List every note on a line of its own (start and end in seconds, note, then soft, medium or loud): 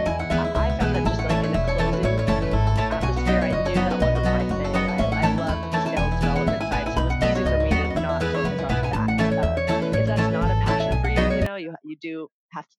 0.06 0.53 E2 medium
0.06 0.23 E2 medium
0.06 0.19 E4 medium
0.06 0.19 G#5 loud
0.19 0.30 E4 medium
0.19 0.31 F#5 medium
0.30 0.51 D#2 medium
0.30 0.43 E3 medium
0.30 0.44 G#3 medium
0.30 0.41 B3 medium
0.30 0.44 B3 loud
0.30 0.43 E4 medium
0.30 0.41 E4 medium
0.30 0.43 E4 medium
0.30 0.41 B4 medium
0.30 0.53 E5 medium
0.30 0.41 G#5 medium
0.44 0.56 B3 soft
0.44 0.55 E4 medium
0.55 0.76 C#2 medium
0.55 1.03 B2 medium
0.55 0.80 E4 medium
0.55 0.90 E5 medium
0.70 0.93 B3 medium
0.80 1.01 B1 medium
0.80 1.04 E3 medium
0.80 1.04 G#3 medium
0.80 0.90 B3 medium
0.80 1.05 B3 loud
0.80 0.90 E4 medium
0.80 1.05 E4 medium
0.80 0.90 B4 loud
0.80 0.90 G#5 medium
0.94 1.05 B3 medium
0.94 1.06 G#5 medium
1.05 1.40 A1 loud
1.05 1.52 A2 medium
1.05 1.41 E4 medium
1.05 1.18 A5 loud
1.19 1.42 A3 medium
1.19 1.29 F#5 medium
1.29 1.53 E3 loud
1.29 1.39 A3 medium
1.29 1.53 A3 medium
1.29 1.65 C#4 medium
1.29 1.54 C#4 loud
1.29 1.40 E4 medium
1.29 1.54 E4 loud
1.29 1.40 C#5 medium
1.29 1.42 E5 medium
1.29 1.40 A5 loud
1.43 1.77 A3 medium
1.43 1.55 C#5 medium
1.54 1.89 E1 medium
1.54 2.01 E2 medium
1.54 1.90 E4 medium
1.54 1.67 E5 medium
1.67 2.02 A4 medium
1.67 1.93 C#5 medium
1.78 2.02 E3 medium
1.78 1.88 A3 medium
1.78 2.02 A3 medium
1.78 2.15 A3 medium
1.78 2.03 C#4 medium
1.78 1.89 E4 medium
1.78 2.03 E4 loud
1.78 1.89 C#5 medium
1.78 1.89 A5 loud
1.93 2.26 E3 medium
1.93 2.04 B4 medium
2.03 2.20 A1 loud
2.03 2.50 A2 medium
2.03 2.39 E4 medium
2.03 2.17 C#5 medium
2.18 2.41 A3 medium
2.18 2.92 C#5 medium
2.27 2.49 F#1 medium
2.27 2.51 E3 medium
2.27 2.38 A3 medium
2.27 2.52 A3 loud
2.27 2.52 C#4 loud
2.27 2.64 C#4 medium
2.27 2.38 E4 medium
2.27 2.52 E4 loud
2.27 2.38 C#5 loud
2.27 2.38 A5 medium
2.41 2.76 A3 medium
2.41 2.54 B4 loud
2.51 2.73 G#1 medium
2.51 2.76 G#2 medium
2.51 2.88 E4 medium
2.51 2.84 A4 loud
2.67 3.00 A4 medium
2.76 2.98 A1 medium
2.76 3.00 A2 medium
2.76 2.87 A3 medium
2.76 3.03 A3 medium
2.76 2.87 E4 medium
2.76 2.88 C#5 medium
2.76 2.88 A5 loud
2.91 3.02 E3 medium
2.91 3.03 E5 medium
3.00 3.36 B1 loud
3.00 3.49 B2 medium
3.00 3.38 F#4 medium
3.00 3.08 G#5 loud
3.16 3.40 B3 medium
3.16 3.28 F#5 medium
3.25 3.50 F#3 medium
3.25 3.36 B3 medium
3.25 3.50 B3 loud
3.25 3.50 D#4 loud
3.25 3.63 D#4 medium
3.25 3.37 F#4 medium
3.25 3.51 F#4 loud
3.25 3.37 D#5 medium
3.25 3.41 D#5 medium
3.25 3.37 B5 loud
3.41 3.74 B3 medium
3.41 3.53 C#5 medium
3.50 3.86 F#1 medium
3.50 3.98 F#2 medium
3.50 3.87 F#4 medium
3.50 3.66 D#5 medium
3.65 3.99 A4 medium
3.65 3.88 C#5 medium
3.74 3.99 F#3 medium
3.74 3.99 B3 loud
3.74 3.86 B3 medium
3.74 4.01 B3 medium
3.74 3.99 D#4 loud
3.74 4.00 F#4 loud
3.74 3.86 F#4 medium
3.74 3.86 D#5 loud
3.74 3.86 B5 loud
3.90 4.24 F#3 medium
3.90 4.01 B4 medium
4.00 4.35 B1 loud
4.00 4.48 B2 medium
4.00 4.37 B3 medium
4.00 4.15 D#5 loud
4.15 4.48 F#4 medium
4.15 4.72 D#5 medium
4.23 4.48 F#3 loud
4.23 4.49 B3 loud
4.23 4.35 B3 medium
4.23 4.49 D#4 loud
4.23 4.49 F#4 loud
4.23 4.35 F#4 medium
4.23 4.61 A4 medium
4.23 4.35 D#5 medium
4.23 4.36 B5 medium
4.40 4.73 B3 medium
4.49 4.85 F#1 medium
4.49 4.97 F#2 medium
4.49 4.86 F#4 medium
4.64 4.87 A4 medium
4.73 4.98 F#3 medium
4.73 4.84 B3 medium
4.73 4.98 B3 medium
4.73 5.00 B3 medium
4.73 4.98 D#4 loud
4.73 4.84 F#4 medium
4.73 4.98 F#4 loud
4.73 4.85 D#5 loud
4.73 5.00 F#5 medium
4.73 4.85 B5 loud
4.88 5.00 A4 medium
4.98 5.34 A1 loud
4.98 5.46 A2 medium
4.98 5.35 C#4 medium
4.98 5.11 E5 loud
5.12 5.37 E4 medium
5.12 5.23 F#5 medium
5.22 5.36 E3 loud
5.22 5.33 A3 medium
5.22 5.37 A3 medium
5.22 5.36 C#4 loud
5.22 5.34 E4 medium
5.22 5.34 E4 loud
5.22 5.60 A4 medium
5.22 5.34 C#5 loud
5.22 5.47 A5 loud
5.22 5.34 A5 medium
5.35 5.48 C#4 medium
5.35 5.47 E4 medium
5.35 5.71 E4 medium
5.47 5.95 E2 medium
5.47 5.83 E2 medium
5.47 5.84 A3 medium
5.47 5.72 B5 loud
5.63 5.96 E3 medium
5.72 5.86 E3 medium
5.72 5.86 A3 medium
5.72 5.83 A3 medium
5.72 5.86 C#4 loud
5.72 5.83 E4 medium
5.72 5.84 E4 loud
5.72 5.98 E4 medium
5.72 5.83 C#5 loud
5.72 5.83 A5 loud
5.85 5.98 A3 medium
5.85 5.98 C#4 medium
5.85 5.97 E4 medium
5.85 5.96 A5 medium
5.96 6.33 E1 medium
5.96 6.44 E2 medium
5.96 6.36 B3 medium
5.96 6.37 G#5 loud
6.12 6.22 E4 medium
6.21 6.45 E3 loud
6.21 6.46 G#3 loud
6.21 6.32 B3 medium
6.21 6.46 B3 loud
6.21 6.32 E4 medium
6.21 6.46 E4 loud
6.21 6.47 E4 medium
6.21 6.33 B4 medium
6.21 6.33 G#5 loud
6.35 6.72 B3 medium
6.35 6.48 F#5 loud
6.46 6.68 G#1 medium
6.46 6.71 G#2 medium
6.46 6.59 E4 medium
6.46 6.61 E5 loud
6.60 6.85 E4 medium
6.60 6.71 G#5 medium
6.71 6.93 A1 medium
6.71 6.96 A2 medium
6.71 6.82 B3 medium
6.71 6.97 B3 medium
6.71 6.82 E4 medium
6.71 6.82 B4 medium
6.71 6.85 G#5 loud
6.71 6.82 G#5 loud
6.86 6.97 E4 medium
6.86 6.96 G#5 medium
6.96 7.14 B1 loud
6.96 7.45 B2 medium
6.96 7.32 D#4 medium
6.96 7.11 B5 loud
7.10 7.22 F#5 medium
7.21 7.42 B1 medium
7.21 7.45 F#3 loud
7.21 7.31 B3 medium
7.21 7.45 B3 medium
7.21 7.46 D#4 loud
7.21 7.32 F#4 medium
7.21 7.46 F#4 loud
7.21 7.57 A4 medium
7.21 7.35 D#5 loud
7.21 7.32 D#5 medium
7.21 7.32 B5 loud
7.35 7.69 F#4 medium
7.35 7.46 C#5 medium
7.45 7.67 C#2 medium
7.45 7.70 G#2 medium
7.45 7.82 B3 medium
7.45 7.71 D#5 medium
7.60 7.94 F#3 medium
7.70 7.91 D#2 medium
7.70 7.95 F#2 medium
7.70 7.81 B3 medium
7.70 7.81 F#4 loud
7.70 7.96 F#4 medium
7.70 7.81 D#5 loud
7.70 7.88 F#5 loud
7.70 7.81 B5 loud
7.85 7.96 B3 medium
7.90 7.96 D#5 medium
7.95 8.30 E2 medium
7.95 8.43 E2 medium
7.95 8.08 E4 medium
7.95 8.66 E5 medium
8.09 8.19 E4 medium
8.20 8.44 E3 medium
8.20 8.44 G#3 loud
8.20 8.30 B3 medium
8.20 8.44 B3 loud
8.20 8.33 E4 medium
8.20 8.30 E4 medium
8.20 8.45 E4 loud
8.20 8.36 B4 loud
8.20 8.31 B4 medium
8.20 8.31 G#5 medium
8.34 8.68 E4 medium
8.34 8.47 C#5 loud
8.44 8.65 C#2 medium
8.44 8.69 F#2 medium
8.44 8.80 B3 medium
8.44 8.68 B4 loud
8.59 8.92 E3 medium
8.69 8.90 B1 medium
8.69 8.93 G#2 medium
8.69 8.79 B3 medium
8.69 8.79 E4 medium
8.69 8.95 E4 medium
8.69 8.92 B4 medium
8.69 8.80 B4 loud
8.69 8.80 G#5 loud
8.83 8.94 B3 medium
8.83 8.93 G#5 medium
8.93 9.28 A1 loud
8.93 9.42 A2 medium
8.93 9.07 A5 loud
9.08 9.18 F#5 medium
9.18 9.42 E3 medium
9.18 9.28 A3 medium
9.18 9.25 A3 medium
9.18 9.43 A3 loud
9.18 9.25 C#4 medium
9.18 9.43 C#4 loud
9.18 9.29 E4 medium
9.18 9.25 E4 medium
9.18 9.43 E4 loud
9.18 9.29 C#5 loud
9.18 9.31 E5 medium
9.18 9.29 A5 medium
9.31 9.42 C#5 medium
9.43 9.78 E2 medium
9.43 9.90 E2 medium
9.43 9.56 E5 loud
9.57 9.80 C#5 medium
9.67 9.92 E3 medium
9.67 9.78 A3 medium
9.67 9.92 A3 loud
9.67 9.75 A3 medium
9.67 9.93 C#4 loud
9.67 9.75 C#4 medium
9.67 9.78 E4 loud
9.67 9.93 E4 medium
9.67 9.75 E4 medium
9.67 9.78 C#5 medium
9.67 9.78 A5 medium
9.82 9.93 B4 medium
9.92 10.27 A1 loud
9.92 10.40 A2 loud
9.92 10.06 C#5 medium
10.07 10.80 C#5 medium
10.16 10.41 E3 loud
10.16 10.27 A3 medium
10.16 10.41 A3 loud
10.16 10.24 A3 medium
10.16 10.41 C#4 loud
10.16 10.24 C#4 medium
10.16 10.27 E4 medium
10.16 10.42 E4 loud
10.16 10.24 E4 medium
10.16 10.28 C#5 medium
10.16 10.28 A5 medium
10.31 10.42 B4 loud
10.41 10.63 G#1 medium
10.41 10.89 E2 medium
10.41 10.72 A4 loud
10.66 10.88 A1 medium
10.66 10.90 E3 medium
10.66 10.77 A3 medium
10.66 10.91 A3 medium
10.66 10.74 A3 medium
10.66 10.91 C#4 loud
10.66 10.74 C#4 medium
10.66 10.77 E4 medium
10.66 10.91 E4 loud
10.66 10.74 E4 medium
10.66 10.77 C#5 loud
10.66 10.77 A5 loud
10.80 10.92 E5 medium
10.90 11.26 B1 loud
10.90 11.39 B2 medium
10.90 11.04 G#5 loud
11.04 11.16 F#5 medium
11.16 11.40 F#3 loud
11.16 11.26 B3 medium
11.16 11.40 B3 medium
11.16 11.23 B3 medium
11.16 11.41 D#4 medium
11.16 11.23 D#4 medium
11.16 11.26 F#4 medium
11.16 11.41 F#4 loud
11.16 11.23 F#4 medium
11.16 11.27 D#5 loud
11.16 11.29 D#5 medium
11.16 11.27 B5 medium
11.30 11.42 C#5 medium
11.41 11.46 F#2 medium
11.41 11.46 D#5 medium